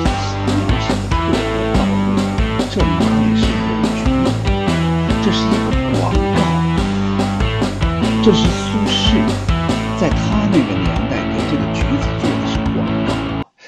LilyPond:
<<
  \new Staff \with { instrumentName = "Overdriven electric guitar" } { \time 4/4 \key a \mixolydian \tempo 4 = 143 <g, g>4. <a, a>8 g,8 <e e'>8 <a, a>4 | <g, g>4. <a, a>8 g,8 <e e'>8 <a, a>4 | <a, a>4. <c c'>8 a,8 <g g'>8 <e e'>4 | <a, a>4. <c c'>8 a,8 <g g'>8 <e e'>4 |
<g, g>4. <a, a>8 g,8 <e e'>8 <a, a>4 | <g, g>4. <a, a>8 g,8 <e e'>8 <a, a>4 | <a, e a cis' e'>8 <a cis' e'>8 <a, e a cis' e'>8 <a cis' e'>4 <a cis' e'>8 <e a cis' e'>4 | <a, e a cis' e'>8 <a cis' e'>8 <a, e a cis' e'>8 <a cis' e'>4 <a cis' e'>8 <e a cis' e'>4 | }
  \new Staff \with { instrumentName = "Picked electric bass" } { \clef bass \time 4/4 \key a \mixolydian g,,4. a,,8 g,,8 e,8 a,,4 | g,,4. a,,8 g,,8 e,8 a,,4 | a,,4. c,8 a,,8 g,8 e,4 | a,,4. c,8 a,,8 g,8 e,4 |
g,,4. a,,8 g,,8 e,8 a,,4 | g,,4. a,,8 g,,8 e,8 a,,4 | a,,8 a,,8 a,,8 a,,8 a,,8 e,,8 a,,8 a,,8 | a,,8 a,,8 a,,8 a,,8 a,,4 a,,8 a,,8 | }
  \new DrumStaff \with { instrumentName = "Drums" } \drummode { \time 4/4 <cymc bd sn>4 <hho sn>8 bd8 <hho sn>8 bd8 <hho sn>4 | <hho bd sn>4 <hho sn>8 bd8 <hho sn>8 bd8 <hho sn>4 | <cymc bd sn>4 <hho sn>8 bd8 <hho sn>8 bd8 <hho sn>4 | <hho bd sn>4 <hho sn>8 bd8 <hho sn>8 bd8 <hho sn>4 |
<cymc bd sn>4 <hho sn>8 bd8 <hho sn>8 bd8 <hho sn>4 | <hho bd sn>4 <hho sn>8 bd8 <hho sn>8 bd8 <hho sn>4 | <bd tomfh>8 <bd tomfh>8 <sn tomfh>8 tomfh16 bd16 <bd tomfh>8 tomfh8 <sn tomfh>8 tomfh8 | <bd tomfh>8 <bd tomfh>8 <sn tomfh>8 tomfh16 bd16 <bd tomfh>8 tomfh8 <sn tomfh>8 tomfh8 | }
>>